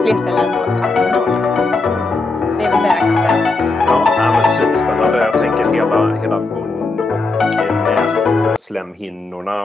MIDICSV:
0, 0, Header, 1, 2, 480
1, 0, Start_track
1, 0, Key_signature, 3, "major"
1, 0, Tempo, 292826
1, 116, Time_signature, 4, 2, 24, 8
1, 14033, End_track
2, 0, Start_track
2, 0, Title_t, "Honky-tonk piano"
2, 0, Program_c, 0, 3
2, 0, Note_on_c, 0, 62, 52
2, 0, Note_on_c, 0, 66, 54
2, 0, Note_on_c, 0, 71, 69
2, 156, Note_on_c, 0, 47, 55
2, 160, Note_on_c, 0, 35, 50
2, 385, Control_c, 0, 64, 127
2, 481, Note_off_c, 0, 66, 0
2, 483, Note_off_c, 0, 62, 0
2, 511, Note_off_c, 0, 71, 0
2, 521, Note_on_c, 0, 74, 58
2, 548, Note_off_c, 0, 47, 0
2, 550, Note_off_c, 0, 35, 0
2, 606, Note_off_c, 0, 74, 0
2, 611, Note_on_c, 0, 80, 81
2, 613, Control_c, 0, 64, 0
2, 617, Note_on_c, 0, 54, 38
2, 620, Note_on_c, 0, 62, 34
2, 620, Note_on_c, 0, 71, 62
2, 630, Note_on_c, 0, 74, 59
2, 871, Note_on_c, 0, 78, 69
2, 875, Note_off_c, 0, 54, 0
2, 877, Note_off_c, 0, 62, 0
2, 881, Note_off_c, 0, 71, 0
2, 886, Note_off_c, 0, 74, 0
2, 891, Note_on_c, 0, 73, 47
2, 895, Note_off_c, 0, 80, 0
2, 896, Note_on_c, 0, 70, 52
2, 1089, Note_on_c, 0, 46, 60
2, 1099, Note_on_c, 0, 34, 58
2, 1330, Control_c, 0, 64, 127
2, 1336, Note_off_c, 0, 73, 0
2, 1339, Note_off_c, 0, 70, 0
2, 1360, Note_off_c, 0, 78, 0
2, 1373, Note_on_c, 0, 76, 79
2, 1492, Note_off_c, 0, 46, 0
2, 1498, Note_off_c, 0, 34, 0
2, 1560, Note_off_c, 0, 76, 0
2, 1573, Note_on_c, 0, 78, 86
2, 1583, Control_c, 0, 64, 0
2, 1586, Note_on_c, 0, 70, 62
2, 1587, Note_on_c, 0, 61, 38
2, 1590, Note_on_c, 0, 54, 39
2, 1605, Note_on_c, 0, 73, 65
2, 1842, Note_off_c, 0, 61, 0
2, 1844, Note_off_c, 0, 70, 0
2, 1845, Note_off_c, 0, 54, 0
2, 1851, Note_on_c, 0, 74, 83
2, 1853, Note_off_c, 0, 73, 0
2, 1856, Note_off_c, 0, 78, 0
2, 1879, Note_on_c, 0, 66, 53
2, 1884, Note_on_c, 0, 71, 54
2, 2074, Note_on_c, 0, 47, 71
2, 2085, Note_on_c, 0, 35, 57
2, 2298, Control_c, 0, 64, 127
2, 2311, Note_off_c, 0, 66, 0
2, 2314, Note_off_c, 0, 71, 0
2, 2329, Note_off_c, 0, 74, 0
2, 2355, Note_on_c, 0, 74, 70
2, 2466, Note_off_c, 0, 47, 0
2, 2472, Note_off_c, 0, 35, 0
2, 2530, Note_off_c, 0, 74, 0
2, 2537, Control_c, 0, 64, 0
2, 2554, Note_on_c, 0, 78, 74
2, 2575, Note_on_c, 0, 54, 42
2, 2580, Note_on_c, 0, 74, 63
2, 2584, Note_on_c, 0, 62, 46
2, 2585, Note_on_c, 0, 71, 61
2, 2822, Note_off_c, 0, 74, 0
2, 2823, Note_off_c, 0, 54, 0
2, 2824, Note_off_c, 0, 71, 0
2, 2827, Note_off_c, 0, 78, 0
2, 2829, Note_off_c, 0, 62, 0
2, 2835, Note_on_c, 0, 76, 78
2, 3009, Note_on_c, 0, 74, 72
2, 3010, Note_off_c, 0, 76, 0
2, 3013, Note_on_c, 0, 42, 60
2, 3020, Note_on_c, 0, 30, 64
2, 3029, Note_on_c, 0, 71, 54
2, 3039, Note_on_c, 0, 66, 53
2, 3414, Note_off_c, 0, 42, 0
2, 3418, Note_off_c, 0, 30, 0
2, 3460, Note_off_c, 0, 71, 0
2, 3461, Note_on_c, 0, 27, 68
2, 3466, Note_off_c, 0, 66, 0
2, 3469, Note_on_c, 0, 39, 60
2, 3483, Note_off_c, 0, 74, 0
2, 3851, Note_off_c, 0, 27, 0
2, 3856, Note_off_c, 0, 39, 0
2, 3953, Note_on_c, 0, 28, 69
2, 3959, Note_on_c, 0, 40, 69
2, 4223, Control_c, 0, 64, 127
2, 4331, Note_on_c, 0, 78, 78
2, 4363, Note_off_c, 0, 28, 0
2, 4366, Note_off_c, 0, 40, 0
2, 4431, Note_off_c, 0, 78, 0
2, 4453, Control_c, 0, 64, 0
2, 4460, Note_on_c, 0, 83, 80
2, 4465, Note_on_c, 0, 54, 43
2, 4468, Note_on_c, 0, 56, 47
2, 4482, Note_on_c, 0, 62, 51
2, 4486, Note_on_c, 0, 78, 62
2, 4491, Note_on_c, 0, 80, 67
2, 4721, Note_off_c, 0, 54, 0
2, 4723, Note_off_c, 0, 56, 0
2, 4733, Note_off_c, 0, 62, 0
2, 4734, Note_off_c, 0, 78, 0
2, 4737, Note_off_c, 0, 80, 0
2, 4739, Note_off_c, 0, 83, 0
2, 4753, Note_on_c, 0, 81, 84
2, 4920, Note_on_c, 0, 78, 82
2, 4929, Note_off_c, 0, 81, 0
2, 4933, Note_on_c, 0, 45, 80
2, 4935, Note_on_c, 0, 33, 74
2, 5183, Control_c, 0, 64, 127
2, 5187, Note_on_c, 0, 80, 74
2, 5209, Note_off_c, 0, 78, 0
2, 5334, Note_off_c, 0, 45, 0
2, 5335, Note_off_c, 0, 33, 0
2, 5386, Note_off_c, 0, 80, 0
2, 5391, Note_on_c, 0, 81, 92
2, 5399, Note_on_c, 0, 52, 44
2, 5399, Note_on_c, 0, 57, 48
2, 5404, Note_on_c, 0, 76, 70
2, 5411, Note_on_c, 0, 73, 75
2, 5412, Control_c, 0, 64, 0
2, 5413, Note_on_c, 0, 61, 53
2, 5658, Note_on_c, 0, 78, 84
2, 5662, Note_off_c, 0, 52, 0
2, 5662, Note_off_c, 0, 57, 0
2, 5671, Note_off_c, 0, 76, 0
2, 5672, Note_off_c, 0, 61, 0
2, 5675, Note_off_c, 0, 73, 0
2, 5685, Note_off_c, 0, 81, 0
2, 5861, Note_off_c, 0, 78, 0
2, 5876, Note_on_c, 0, 28, 72
2, 5889, Note_on_c, 0, 40, 84
2, 6130, Control_c, 0, 64, 127
2, 6234, Note_on_c, 0, 80, 77
2, 6284, Note_off_c, 0, 28, 0
2, 6291, Note_off_c, 0, 40, 0
2, 6342, Note_off_c, 0, 80, 0
2, 6351, Note_on_c, 0, 83, 97
2, 6362, Note_on_c, 0, 52, 42
2, 6371, Note_on_c, 0, 56, 46
2, 6377, Note_on_c, 0, 62, 49
2, 6379, Control_c, 0, 64, 0
2, 6382, Note_on_c, 0, 76, 60
2, 6385, Note_on_c, 0, 80, 70
2, 6624, Note_off_c, 0, 52, 0
2, 6631, Note_off_c, 0, 56, 0
2, 6635, Note_off_c, 0, 62, 0
2, 6636, Note_off_c, 0, 76, 0
2, 6643, Note_off_c, 0, 80, 0
2, 6645, Note_off_c, 0, 83, 0
2, 6650, Note_on_c, 0, 81, 98
2, 6661, Note_on_c, 0, 76, 74
2, 6670, Note_on_c, 0, 73, 73
2, 6825, Note_on_c, 0, 33, 61
2, 6834, Note_on_c, 0, 45, 73
2, 7099, Control_c, 0, 64, 127
2, 7101, Note_off_c, 0, 76, 0
2, 7106, Note_off_c, 0, 73, 0
2, 7116, Note_on_c, 0, 80, 88
2, 7129, Note_off_c, 0, 81, 0
2, 7238, Note_off_c, 0, 33, 0
2, 7243, Note_off_c, 0, 45, 0
2, 7277, Note_on_c, 0, 81, 96
2, 7287, Note_on_c, 0, 52, 48
2, 7292, Note_on_c, 0, 73, 72
2, 7294, Note_on_c, 0, 76, 72
2, 7298, Note_on_c, 0, 57, 48
2, 7299, Note_on_c, 0, 61, 51
2, 7310, Note_off_c, 0, 80, 0
2, 7335, Control_c, 0, 64, 0
2, 7558, Note_on_c, 0, 69, 79
2, 7559, Note_off_c, 0, 52, 0
2, 7561, Note_on_c, 0, 66, 64
2, 7567, Note_off_c, 0, 57, 0
2, 7568, Note_off_c, 0, 61, 0
2, 7568, Note_on_c, 0, 62, 69
2, 7574, Note_off_c, 0, 73, 0
2, 7575, Note_off_c, 0, 76, 0
2, 7588, Note_off_c, 0, 81, 0
2, 7775, Note_on_c, 0, 38, 78
2, 7791, Note_on_c, 0, 50, 57
2, 8058, Control_c, 0, 64, 127
2, 8117, Note_off_c, 0, 66, 0
2, 8120, Note_off_c, 0, 62, 0
2, 8157, Note_off_c, 0, 69, 0
2, 8164, Note_on_c, 0, 73, 78
2, 8192, Note_off_c, 0, 38, 0
2, 8201, Note_off_c, 0, 50, 0
2, 8246, Note_on_c, 0, 78, 70
2, 8255, Note_on_c, 0, 54, 42
2, 8261, Note_on_c, 0, 71, 62
2, 8265, Note_on_c, 0, 59, 44
2, 8267, Note_off_c, 0, 73, 0
2, 8267, Note_on_c, 0, 57, 45
2, 8280, Note_on_c, 0, 74, 54
2, 8295, Control_c, 0, 64, 0
2, 8525, Note_off_c, 0, 54, 0
2, 8533, Note_off_c, 0, 59, 0
2, 8534, Note_off_c, 0, 57, 0
2, 8539, Note_off_c, 0, 71, 0
2, 8544, Note_on_c, 0, 76, 75
2, 8549, Note_off_c, 0, 74, 0
2, 8552, Note_off_c, 0, 78, 0
2, 8743, Note_on_c, 0, 74, 79
2, 8744, Note_off_c, 0, 76, 0
2, 8744, Note_on_c, 0, 50, 62
2, 8748, Note_on_c, 0, 38, 65
2, 8751, Note_on_c, 0, 53, 34
2, 8758, Note_on_c, 0, 69, 60
2, 8762, Note_on_c, 0, 57, 43
2, 8762, Note_on_c, 0, 62, 40
2, 8765, Note_on_c, 0, 65, 52
2, 9011, Control_c, 0, 64, 127
2, 9016, Note_off_c, 0, 53, 0
2, 9024, Note_off_c, 0, 57, 0
2, 9025, Note_off_c, 0, 62, 0
2, 9028, Note_off_c, 0, 69, 0
2, 9032, Note_off_c, 0, 65, 0
2, 9041, Note_off_c, 0, 74, 0
2, 9053, Note_on_c, 0, 71, 70
2, 9157, Note_off_c, 0, 50, 0
2, 9160, Note_off_c, 0, 38, 0
2, 9239, Note_off_c, 0, 71, 0
2, 9244, Note_on_c, 0, 73, 63
2, 9249, Note_on_c, 0, 56, 40
2, 9252, Note_on_c, 0, 28, 63
2, 9254, Note_on_c, 0, 40, 61
2, 9258, Note_on_c, 0, 52, 41
2, 9260, Control_c, 0, 64, 0
2, 9265, Note_on_c, 0, 62, 39
2, 9491, Control_c, 0, 64, 127
2, 9509, Note_off_c, 0, 56, 0
2, 9516, Note_off_c, 0, 52, 0
2, 9521, Note_off_c, 0, 62, 0
2, 9531, Note_off_c, 0, 73, 0
2, 9536, Note_on_c, 0, 71, 69
2, 9653, Note_off_c, 0, 28, 0
2, 9655, Note_off_c, 0, 40, 0
2, 9721, Note_off_c, 0, 71, 0
2, 9721, Note_on_c, 0, 69, 61
2, 9731, Note_on_c, 0, 33, 52
2, 9739, Note_on_c, 0, 45, 55
2, 9739, Note_on_c, 0, 64, 40
2, 9740, Control_c, 0, 64, 0
2, 9746, Note_on_c, 0, 61, 41
2, 9989, Control_c, 0, 64, 127
2, 10133, Note_off_c, 0, 33, 0
2, 10137, Note_off_c, 0, 45, 0
2, 10210, Control_c, 0, 64, 0
2, 10237, Note_off_c, 0, 61, 0
2, 10249, Note_on_c, 0, 52, 38
2, 10262, Note_on_c, 0, 61, 41
2, 10264, Note_on_c, 0, 57, 33
2, 10499, Note_off_c, 0, 52, 0
2, 10508, Note_off_c, 0, 61, 0
2, 10510, Note_off_c, 0, 57, 0
2, 10665, Note_on_c, 0, 40, 43
2, 10667, Note_on_c, 0, 28, 46
2, 11079, Note_off_c, 0, 28, 0
2, 11079, Note_off_c, 0, 40, 0
2, 11103, Note_off_c, 0, 64, 0
2, 11154, Note_on_c, 0, 52, 33
2, 11159, Note_off_c, 0, 69, 0
2, 11164, Note_on_c, 0, 57, 36
2, 11177, Note_on_c, 0, 61, 36
2, 11419, Note_off_c, 0, 52, 0
2, 11426, Note_off_c, 0, 57, 0
2, 11436, Note_off_c, 0, 61, 0
2, 11444, Note_on_c, 0, 69, 67
2, 11459, Note_on_c, 0, 64, 50
2, 11631, Note_on_c, 0, 45, 69
2, 11637, Note_on_c, 0, 33, 63
2, 11906, Control_c, 0, 64, 127
2, 11988, Note_off_c, 0, 64, 0
2, 12021, Note_off_c, 0, 69, 0
2, 12022, Note_on_c, 0, 73, 75
2, 12042, Note_off_c, 0, 45, 0
2, 12045, Note_off_c, 0, 33, 0
2, 12117, Note_off_c, 0, 73, 0
2, 12133, Control_c, 0, 64, 0
2, 12135, Note_on_c, 0, 78, 95
2, 12150, Note_on_c, 0, 52, 42
2, 12154, Note_on_c, 0, 57, 47
2, 12154, Note_on_c, 0, 73, 60
2, 12165, Note_on_c, 0, 61, 39
2, 12405, Note_off_c, 0, 52, 0
2, 12408, Note_off_c, 0, 57, 0
2, 12408, Note_off_c, 0, 73, 0
2, 12416, Note_off_c, 0, 61, 0
2, 12417, Note_off_c, 0, 78, 0
2, 12432, Note_on_c, 0, 76, 78
2, 12458, Note_on_c, 0, 71, 56
2, 12607, Note_on_c, 0, 32, 62
2, 12614, Note_on_c, 0, 44, 74
2, 12864, Control_c, 0, 64, 127
2, 12871, Note_off_c, 0, 71, 0
2, 12871, Note_on_c, 0, 74, 79
2, 12896, Note_on_c, 0, 71, 64
2, 12900, Note_off_c, 0, 76, 0
2, 13011, Note_off_c, 0, 32, 0
2, 13015, Note_off_c, 0, 44, 0
2, 13058, Note_on_c, 0, 52, 40
2, 13061, Note_off_c, 0, 71, 0
2, 13068, Note_on_c, 0, 64, 48
2, 13069, Note_off_c, 0, 74, 0
2, 13069, Note_on_c, 0, 76, 95
2, 13073, Note_on_c, 0, 59, 46
2, 13086, Note_on_c, 0, 71, 64
2, 13093, Control_c, 0, 64, 0
2, 13328, Note_off_c, 0, 52, 0
2, 13334, Note_off_c, 0, 64, 0
2, 13338, Note_off_c, 0, 59, 0
2, 13353, Note_off_c, 0, 71, 0
2, 13358, Note_on_c, 0, 73, 78
2, 13364, Note_off_c, 0, 76, 0
2, 13384, Note_on_c, 0, 69, 69
2, 13524, Note_on_c, 0, 33, 66
2, 13530, Note_on_c, 0, 45, 77
2, 13531, Note_on_c, 0, 71, 77
2, 13548, Note_on_c, 0, 68, 61
2, 13552, Note_off_c, 0, 69, 0
2, 13552, Note_off_c, 0, 73, 0
2, 13817, Control_c, 0, 64, 127
2, 13823, Note_off_c, 0, 68, 0
2, 13829, Note_on_c, 0, 73, 81
2, 13835, Note_off_c, 0, 71, 0
2, 13843, Note_on_c, 0, 69, 53
2, 13946, Note_off_c, 0, 33, 0
2, 13950, Note_off_c, 0, 45, 0
2, 14014, Note_off_c, 0, 73, 0
2, 14021, Note_off_c, 0, 69, 0
2, 14033, End_track
0, 0, End_of_file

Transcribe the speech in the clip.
fler ställen än mag-tarmkanalen. Mm. Det är väl det jag kan säga. Ja, men superspännande. Jag tänker hela, hela mun och eh, nässlemhinnorna